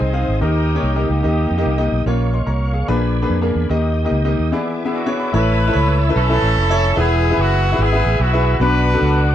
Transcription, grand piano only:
0.13 C4 D#4 G#4 F5
0.40 D#3 A#3 D#4 G4 D#5
0.75 A#3 D#4 G4 C#5
0.96 A#3 D#4 G4 D#5
1.23 A#3 D#4 G4 D#5
1.58 A#3 D#4 G4 D#5
1.78 A#3 D#4 G4 D#5
2.06 A#2 A#3 C#4 F4 C#5
2.33 D#5 C6
2.47 C#5 A#5
2.73 G#4 F5
2.88 A#2 A#3 D4 G#4 B4
3.22 A#3 D4 G#4 B4
3.41 A#3 D4 G#4 A#4
3.69 D#3 A#3 D#4 G4 D#5
4.05 A#3 D#4 G4 D#5
4.25 A#3 D#4 G4 D#5
4.52 E3 B3 E4 G#4 D5
4.85 B3 E4 G#4 E5
4.92 D5
5.06 B3 E4 G#4 C#5
5.20 B5
5.33 A2 E4 A4 C#5
5.67 E4 A4 C5
5.74 C#5
6.09 E4 A4 B4
6.30 E4 A4 B4
6.70 E4 A4 C#5
6.96 E3 E4 G#4 B4
7.31 E4 G#4 B4
7.72 E4 G#4 B4
7.92 E4 G#4 B4
8.33 E4 G#4 B4
8.60 B2 D4 F#4 B4
8.93 D4 F#4 A4

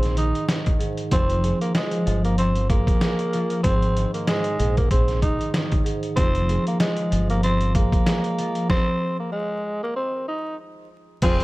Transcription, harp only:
Already playing: G#2 D#3
0.16 D#3
0.49 D#3
0.79 G#2
1.12 F3
1.43 G#3
1.76 F3
2.06 F3
2.38 F3
2.70 G#3
3.00 G#3
3.34 F3
3.64 G#2
3.96 D#3
4.27 G#2
4.59 G#2
4.91 G#2
5.22 D#3
5.55 D#3
5.84 G#2
6.18 F3
6.49 G#3
6.81 F3
7.11 F3
7.44 F3
7.76 G#3
8.06 G#3
8.39 F3
11.23 F3

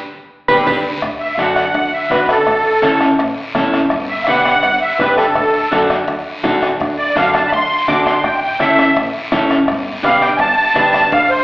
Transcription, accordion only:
1.20 E5
1.35 F5
1.39 F#5
1.93 E5
2.12 B4
2.30 A4
4.09 E5
4.23 F5
4.28 F#5
4.82 E5
4.99 B4
5.17 A4
6.98 D5
7.17 F5
7.33 A5
7.48 B5
7.52 C6
7.88 D6
8.05 C6
8.23 G5
8.41 G5
8.60 E5
10.04 F5
10.21 G5
10.37 G#5
10.41 A5
11.12 F5
11.30 C5

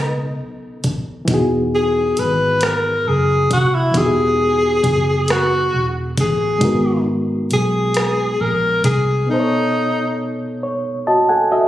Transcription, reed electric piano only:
Already playing: B2 B3 C#4 D#4 A4
1.25 E3 B3
1.29 D#4 F#4
1.34 G#4
3.91 E3 B3
3.96 D#4 F#4
4.00 G4
4.06 G#4
6.58 G#3 D#4
6.63 F#4 A#4
6.67 B3
9.25 B2 B3
9.29 D#4 A4
9.33 C5
9.40 C#5
10.63 C#5
11.07 F#4 D#5 A5
11.29 A4 F#5 G#5
11.52 F#4 D#5 E5

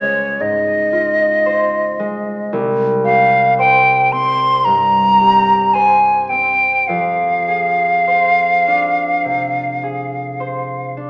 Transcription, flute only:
Already playing: C#5
0.41 D#5
3.05 F5
3.59 G5
4.12 C6
4.65 A#5
5.74 G#5
6.29 G5
6.88 F5

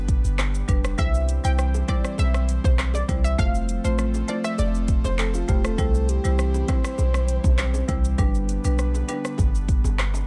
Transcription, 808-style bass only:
Already playing: G1
0.24 G1
0.69 F1
0.99 C2
1.44 C2
2.19 B1
2.64 B1
3.09 C2
3.39 F1
3.85 A1
4.59 F1
5.05 F1
5.49 E1
5.79 C2
6.25 C2
6.99 B1
7.44 B1
7.89 C2
8.19 G1
8.64 B1
9.39 G1
9.84 G1

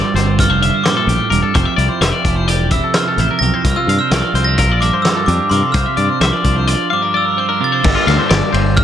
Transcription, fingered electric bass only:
0.14 G1
0.49 F1
1.07 A#1
1.31 E1
1.55 F1
1.78 C2
2.01 F1
2.25 F1
2.59 E1
3.18 A1
3.41 B1
3.64 C2
3.87 G2
4.11 C2
4.34 C2
4.70 A#1
5.28 F2
5.51 G2
5.74 C2
5.97 G2
6.20 C2
6.44 C2
7.85 G1
8.07 D2
8.31 G1
8.53 G1

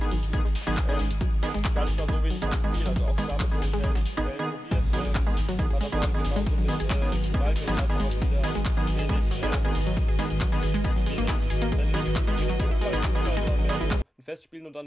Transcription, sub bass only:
0.11 G#1
0.23 G#1
0.45 G#1
0.67 G#1
0.99 G#1
1.11 G#1
1.32 G#1
1.54 G#1
1.87 G#1
1.98 G#1
2.20 G#1
2.42 G#1
2.74 G#1
2.86 G#1
3.08 G#1
3.30 G#1
3.62 G#1
3.73 G#1
3.95 G#1
4.17 G#1
4.83 G#1
5.05 G#1
5.37 G#1
5.48 G#1
5.70 G#1
5.92 G#1
6.24 G#1
6.36 G#1
6.58 G#1
6.80 G#1
7.12 G#1
7.24 G#1
7.46 G#1
7.68 G#1
8.00 G#1
8.11 G#1
8.33 G#1
8.55 G#1
8.87 G#1
8.99 G#1
9.21 G#1
9.43 G#1
9.75 G#1
9.86 G#1
10.08 G#1
10.30 G#1
10.62 G#1
10.74 G#1
10.96 G#1
11.18 G#1
11.50 G#1
11.62 G#1
11.84 G#1
12.05 G#1
12.38 G#1
12.49 G#1
12.71 G#1
12.93 G#1
13.25 G#1
13.37 G#1
13.59 G#1
13.81 G#1

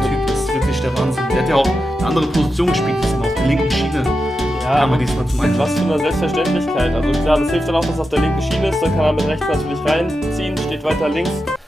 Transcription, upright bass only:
Already playing: G1
0.62 D2
1.31 E1
1.65 D2
1.99 C2
2.33 B1
2.68 A1
3.02 A1
3.37 B1
3.70 C#2
4.05 D2
4.39 C2
4.73 B1
5.08 A1
5.42 G1
6.11 D2
6.79 E1
7.48 B1
8.16 C2
8.85 G1
9.53 D2
10.22 A1
10.91 D2

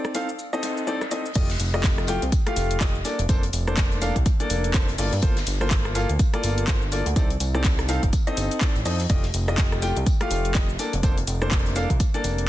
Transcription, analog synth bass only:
1.36 F1
1.60 F1
2.22 C2
2.56 F1
3.19 F1
3.29 F1
3.53 F1
4.16 C2
4.50 F1
4.98 G1
5.13 G2
5.23 G1
5.47 G1
6.09 D2
6.44 G1
7.06 D2
7.16 C2
7.40 C2
8.03 G1
8.37 G1
8.76 A1
8.85 F2
9.10 F1
9.34 F1
9.97 C2
10.31 F1
10.93 F1
11.03 F1
11.27 F1
11.90 C2
12.24 F1

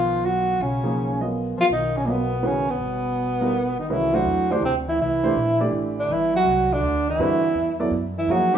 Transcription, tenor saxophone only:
Already playing: F4
0.26 F#4
0.62 C#4
1.60 F4
1.72 D#4
1.97 C#4
2.05 A#3
2.10 B3
2.47 C#4
2.70 B3
3.79 D#4
3.89 D#4 E4
4.15 F#4
4.52 D4
4.65 C4
4.89 E4
5.01 E4
6.00 D4
6.12 E4
6.36 F#4
6.73 D4
7.10 E4
8.19 E4
8.31 F#4

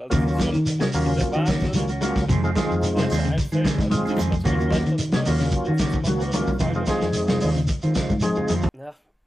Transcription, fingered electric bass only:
0.12 D#2
0.55 D#3
0.94 D#2
1.36 D#3
1.76 C#2
2.16 C#2
2.30 F2
2.71 F2
3.11 D#2
3.52 D#3
3.79 G#2
4.07 muted fingered electric bass stroke
4.20 F2
4.46 D#2
4.87 D#3
5.27 D#2
5.68 D#3
6.08 C#2
6.48 C2
6.61 F2
7.03 F2
7.44 D#2
7.83 D#3
8.10 G#2
8.37 muted fingered electric bass stroke
8.50 F2

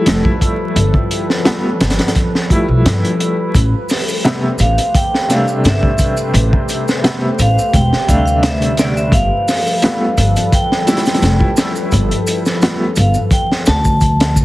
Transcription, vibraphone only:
4.61 F5
4.95 G5
5.31 F5
5.66 E5
7.41 F5
7.74 G5
8.10 F5
8.18 G5
8.26 F5
8.45 E5
8.79 D5
8.97 E5
9.13 F5
10.54 G5
12.99 F5
13.33 G5
13.68 A5

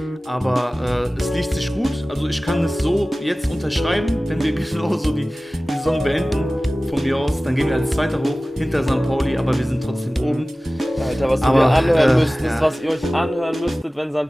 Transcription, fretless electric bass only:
Already playing: D#3
0.40 G2
0.73 D#2
0.87 A1
1.05 A#1
1.20 B1
1.52 B1
1.84 D2
2.16 D2
2.48 E2
2.79 C#2
3.44 D2
3.76 A1
4.08 A1
4.39 C#2
4.71 G#2
5.04 A2
5.53 E2
5.85 D#2
6.00 B1
6.17 C2
6.32 C#2
6.64 C#2
6.96 E2
7.28 E2
7.60 C2
7.92 A1
8.56 A#1
8.88 B1
9.20 B1
9.52 D2
9.83 A2
10.16 B2
10.65 E2
10.97 D2
11.12 B1
11.29 C2
11.43 C#2
11.76 C#2
12.07 D2
12.39 D2
13.03 F2
13.66 D#2

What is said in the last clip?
aber äh, es liest sich gut. Also ich kann es so jetzt unterschreiben, wenn wir genauso die, die Saison beenden. Von mir aus, dann gehen wir als Zweiter hoch, hinter St. Pauli, aber wir sind trotzdem oben. Alter, was du Aber, dir anhören äh, müsstest, ja. was ihr euch anhören müsstet, wenn St.